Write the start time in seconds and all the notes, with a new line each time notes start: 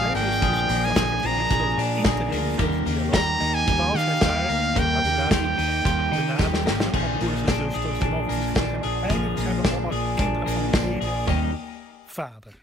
Already playing: A#2 D3 F3 A#3 D4 G#4 F5
0.14 G#1 F3 A#3 D4 G#4 G5, open hi-hat, tambourine
0.41 A#1 A#2 D3 F3 A#3 D4 G#4, kick, hi-hat pedal, ride, tambourine
0.67 A#1 F3 A#3 D4 G#4, open hi-hat, tambourine
0.85 G#5
0.94 A#1 A#2 D3 F3 A#3 D4 G#4, kick, snare, hi-hat pedal, ride, tambourine
1.21 A#1 F3 A#3 C4 D4 G#4, open hi-hat
1.26 A#5
1.38 D4
1.50 A#1 F3 A#3 D4 G#4, kick, hi-hat pedal, ride, tambourine
1.77 A#2 F3 A#3 D4 G#4, open hi-hat, tambourine
2.03 A#1 A#2 D3 F3 A#3 D4 G#4, kick, snare, hi-hat pedal, ride, tambourine
2.31 D2 F3 A#3 D4 G#4, open hi-hat, tambourine
2.58 D#2 D#3 G3 A#3 D#4 G4, kick, hi-hat pedal, ride, tambourine
2.85 D#2 A#3 D#4 G4, open hi-hat, tambourine
3.12 D#2 D#3 G3 A#3 D#4 G4 A#5, kick, snare, hi-hat pedal, ride, tambourine
3.39 D#2 A#3 D#4 G4, open hi-hat, tambourine
3.54 G#5
3.67 D#2 G3 A#3 D#4 G4, kick, hi-hat pedal, ride
3.94 D#3 A#3 D#4 G4 F5, open hi-hat, tambourine
4.21 D#2 D#3 G3 A#3 D#4 G4, kick, snare, hi-hat pedal, ride, tambourine
4.49 D2 A#3 D#4 G4, open hi-hat, tambourine
4.75 D#2 D#3 G3 A#3 D#4 G4 G5, kick, hi-hat pedal, ride, tambourine
5.03 D#2 A#3 D#4 G4, open hi-hat, tambourine
5.30 D#2 D#3 G3 A#3 D#4 F4 G4 G5, kick, snare, hi-hat pedal, ride, tambourine
5.44 G4
5.58 D#2 A#3 D#4 G4, open hi-hat, tambourine
5.84 D#2 G3 A#3 D#4 F4 G4, kick, hi-hat pedal, ride, tambourine
5.99 G4
6.11 D#3 A#3 D#4 G4, open hi-hat, tambourine
6.38 D#2 D#3 G3 A#3 D#4 G4, kick, snare, tambourine
6.54 snare
6.66 G#1 A#3 D#4 G4, snare, tambourine
6.80 snare
6.92 A#1 A#2 D3 F3 A#3 D4 G#4, kick, crash, tambourine
7.20 A#1 F3 A#3 D4 G#4, open hi-hat, tambourine
7.46 A#1 A#2 D3 F3 A#3 D4 G#4, kick, snare, closed hi-hat, tambourine
7.73 A#1 F3 A#3 D4 G#4, open hi-hat
8.00 A#1 F3 A#3 D4 G#4, kick, closed hi-hat, tambourine
8.27 A#1 F3 A#3 D4 G#4, open hi-hat, tambourine
8.54 A#1 A#2 D3 F3 A#3 D4 G#4, kick, snare, closed hi-hat, tambourine
8.82 A#1 F3 A#3 D4 G#4, open hi-hat, tambourine
9.09 A#1 A#2 D3 F3 A#3 D4 G#4, kick, closed hi-hat, tambourine
9.36 A#1 F3 A#3 D4 G#4, open hi-hat, tambourine
9.63 A#1 A#2 D3 F3 A#3 D4 G#4, kick, snare, closed hi-hat, tambourine
9.90 A#1 F3 A#3 D4 G#4, open hi-hat
10.17 A#1 F3 A#3 D4 G#4, kick, closed hi-hat, tambourine
10.45 A#1 F3 A#3 D4 G#4, open hi-hat, tambourine
10.71 A#1 A#2 D3 F3 A#3 D4 G#4, kick, snare, closed hi-hat, tambourine
10.98 A#1 F3 A#3 D4 G#4, open hi-hat, tambourine
11.26 D#2 D#3 G3 A#3 D#4 G4, kick, floor tom, tambourine